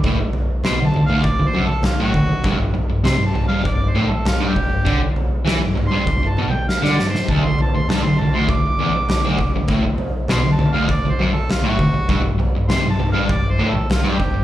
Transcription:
<<
  \new Staff \with { instrumentName = "Harmonica" } { \time 4/4 \key g \major \tempo 4 = 100 r4 \tuplet 3/2 { c'''8 a''8 f''8 d''8 c''8 a'8 f'8 fis'4~ } | fis'16 r8. \tuplet 3/2 { c'''8 a''8 f''8 d''8 c''8 a'8 f'8 g'4~ } | g'16 r8. \tuplet 3/2 { r4 c'''8~ c'''8 a''8 g''8 f''8 d''8 c''8 } | a''16 c'''16 a''16 c'''16 a''16 c'''16 a''16 c'''16 d'''2 |
r4 \tuplet 3/2 { c'''8 a''8 f''8 d''8 c''8 a'8 f'8 fis'4~ } | fis'16 r8. \tuplet 3/2 { c'''8 a''8 f''8 d''8 c''8 a'8 f'8 g'4 } | }
  \new Staff \with { instrumentName = "Distorted electric guitar" } { \clef bass \time 4/4 \key g \major a,16 r8. b,16 d,16 d,16 d,16 r16 d,16 fis,16 r8 a,16 d,16 r16 | g,16 g,16 r16 g,16 c16 g,16 g,16 g,16 g,8 a,16 r8 g,16 r16 g,16 | d16 r8. e16 g,16 g,16 g,16 r16 g,16 b,16 r8 d16 g,16 r16 | d,16 d,16 r16 d,16 g,16 d,16 d,16 d,16 d,8 e,16 r8 d,16 r16 d,16 |
a,16 r8. b,16 d,16 d,16 d,16 r16 d,16 fis,16 r8 a,16 d,16 r16 | g,16 g,16 r16 g,16 c16 g,16 g,16 g,16 g,8 a,16 r8 g,16 r16 g,16 | }
  \new DrumStaff \with { instrumentName = "Drums" } \drummode { \time 4/4 <bd tomfh>8 tomfh8 <sn tomfh>8 tomfh8 <bd tomfh>8 tomfh8 <sn tomfh>8 <bd tomfh>8 | <bd tomfh>8 tomfh8 <sn tomfh>8 tomfh8 <bd tomfh>8 tomfh8 <sn tomfh>8 <bd tomfh>8 | <bd tomfh>8 tomfh8 <sn tomfh>8 tomfh8 <bd tomfh>8 tomfh8 sn16 sn16 sn16 sn16 | <bd tomfh>8 tomfh8 <sn tomfh>8 tomfh8 <bd tomfh>8 tomfh8 <sn tomfh>8 <bd tomfh>8 |
<bd tomfh>8 tomfh8 <sn tomfh>8 tomfh8 <bd tomfh>8 tomfh8 <sn tomfh>8 <bd tomfh>8 | <bd tomfh>8 tomfh8 <sn tomfh>8 tomfh8 <bd tomfh>8 tomfh8 <sn tomfh>8 <bd tomfh>8 | }
>>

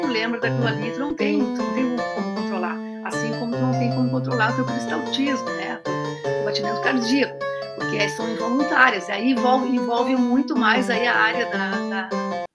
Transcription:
<<
  \new Staff \with { instrumentName = "Harpsichord" } { \time 4/4 \key d \minor \tempo 4 = 77 b'2 c''8 d''8 e''4 | d''16 e''8 f''16 e''8 d''16 c''16 bes'16 a'16 bes'16 c''16 d''8 c''16 bes'16 | a'8 f'16 g'16 a'8 cis''16 e''16 d''16 a'16 bes'16 c''16 d''4 | c''8 b'4. a'4 d''8 c''8 | }
  \new Staff \with { instrumentName = "Harpsichord" } { \clef bass \time 4/4 \key d \minor e8 c16 d16 e8 gis16 b16 a16 e16 f16 g16 a4 | d8 c4. bes,4 e8 d8 | cis2 d8 e8 f4 | a16 b8 c'16 b8 a16 g16 f16 e16 f16 g16 a8 g16 f16 | }
>>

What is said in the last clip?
tu lembra daquilo ali, tu não tem, tu não tem como controlar, assim como tu não tem como controlar o teu peristaltismo, né, o teu, teu batimento cardíaco, porque são involuntárias, aí envolve, envolve muito mais aí a área da, da